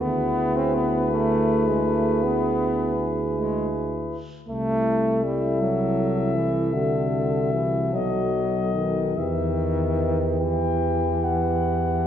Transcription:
0.01 4.22 D2 soft
0.01 0.58 B3 medium
0.01 4.18 E4 soft
0.01 4.33 G#4 medium
0.01 4.18 B4 soft
0.56 0.76 C4 medium
0.75 1.11 B3 medium
1.11 1.69 A3 medium
1.68 1.88 G#3 medium
1.87 2.25 A3 medium
2.24 3.09 B3 medium
3.37 3.72 G#3 medium
4.48 7.96 C2 soft
4.48 5.26 A3 medium
4.48 6.76 E4 soft
4.48 9.14 A4 soft
4.48 7.97 E5 soft
5.24 5.63 G3 medium
5.61 6.37 F#3 medium
6.35 6.76 E3 medium
6.74 7.54 D3 soft
6.74 9.18 F#4 soft
7.53 7.94 E3 soft
7.93 9.18 B1 soft
7.93 8.74 F#3 medium
7.93 9.19 D#5 soft
8.75 9.16 D#3 soft
9.16 12.06 E2 soft
9.16 10.43 D#3 medium
9.16 12.06 G4 soft
9.16 12.06 B4 soft
9.16 10.23 E5 soft
10.40 12.06 E3 soft
10.40 11.25 G5 soft
11.24 12.06 F#5 soft

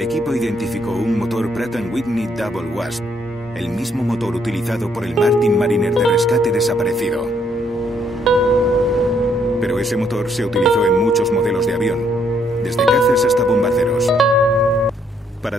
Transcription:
0.00 10.79 A#2 soft
0.00 3.01 A#4 medium
5.17 5.99 G#4 medium
5.96 6.06 B4 soft
6.05 8.34 A#4 medium
8.27 10.55 B4 medium
10.56 10.66 B4 soft
10.66 12.75 A#4 medium
10.80 14.89 A#2 soft
12.79 12.88 C#5 medium
12.88 14.14 B4 medium
14.08 14.18 D#5 medium
14.20 14.89 C#5 medium

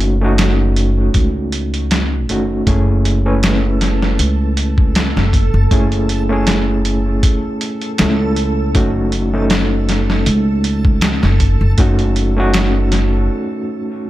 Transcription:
0.00 1.12 F#1 loud
0.00 0.21 A3 medium
0.00 0.23 C#4 medium
0.00 0.24 D#4 medium
0.00 0.25 F#4 medium
0.00 closed hi-hat medium
0.21 1.87 A3 medium
0.21 1.87 C#4 medium
0.21 1.88 D#4 medium
0.21 1.88 F#4 medium
0.38 snare loud
0.38 closed hi-hat medium
0.76 closed hi-hat medium
1.14 2.29 C#2 medium
1.14 kick loud
1.14 closed hi-hat medium
1.52 closed hi-hat medium
1.74 closed hi-hat soft
1.91 snare loud
1.91 closed hi-hat medium
2.29 2.63 F#1 medium
2.29 2.63 A3 medium
2.29 2.64 C#4 medium
2.29 2.64 D#4 medium
2.29 2.64 F#4 medium
2.29 closed hi-hat medium
2.67 4.16 F#1 medium
2.67 3.21 A3 medium
2.67 3.21 C#4 medium
2.67 3.21 E4 medium
2.67 3.22 G#4 medium
2.67 13.30 A4 medium
2.67 kick loud
2.67 closed hi-hat medium
3.05 closed hi-hat medium
3.26 3.37 A3 medium
3.26 3.37 C#4 medium
3.26 3.37 E4 medium
3.26 3.38 B4 medium
3.43 snare loud
3.43 closed hi-hat medium
3.81 snare soft
3.81 closed hi-hat medium
4.02 snare soft
4.19 5.12 C#2 medium
4.19 closed hi-hat medium
4.57 closed hi-hat medium
4.78 kick medium
4.95 snare loud
4.95 closed hi-hat medium
5.17 5.49 F#1 medium
5.17 snare medium
5.33 kick medium
5.33 closed hi-hat medium
5.54 5.69 F#1 loud
5.71 7.20 F#1 medium
5.71 5.84 A3 medium
5.71 5.84 C#4 medium
5.71 5.85 E4 medium
5.71 5.85 G#4 medium
5.71 kick loud
5.71 closed hi-hat medium
5.92 closed hi-hat soft
6.09 closed hi-hat medium
6.29 7.95 A3 medium
6.29 7.95 C#4 medium
6.29 7.96 E4 medium
6.29 7.96 G#4 loud
6.47 snare loud
6.47 closed hi-hat medium
6.85 closed hi-hat medium
7.23 kick loud
7.23 closed hi-hat medium
7.61 closed hi-hat medium
7.81 closed hi-hat soft
7.98 8.72 C#2 loud
7.98 8.71 A3 medium
7.98 8.71 C#4 medium
7.98 8.71 E4 medium
7.98 8.72 A4 medium
7.98 snare loud
7.98 closed hi-hat medium
8.36 closed hi-hat medium
8.75 10.23 F#1 loud
8.75 9.28 A3 medium
8.75 9.29 C#4 medium
8.75 9.29 D#4 medium
8.75 9.29 F#4 loud
8.75 kick loud
8.75 closed hi-hat medium
9.12 closed hi-hat medium
9.34 9.45 A3 medium
9.34 9.45 C#4 medium
9.34 9.45 D#4 medium
9.34 9.45 A4 medium
9.50 snare loud
9.50 closed hi-hat medium
9.89 snare medium
9.89 closed hi-hat medium
10.10 snare medium
10.26 11.19 C#2 medium
10.26 closed hi-hat medium
10.64 closed hi-hat medium
10.85 kick medium
11.01 snare loud
11.01 closed hi-hat medium
11.23 11.56 F#1 loud
11.23 snare medium
11.40 kick medium
11.40 closed hi-hat medium
11.61 11.76 F#1 loud
11.78 13.27 F#1 medium
11.78 11.92 A3 medium
11.78 11.92 C#4 medium
11.78 11.92 D#4 medium
11.78 11.93 F#4 loud
11.78 kick loud
11.78 closed hi-hat medium
11.99 closed hi-hat soft
12.16 closed hi-hat medium
12.37 14.02 A3 medium
12.37 14.02 C#4 medium
12.37 14.03 D#4 medium
12.37 14.03 F#4 loud
12.54 snare loud
12.54 closed hi-hat medium
12.92 snare soft
12.92 closed hi-hat medium

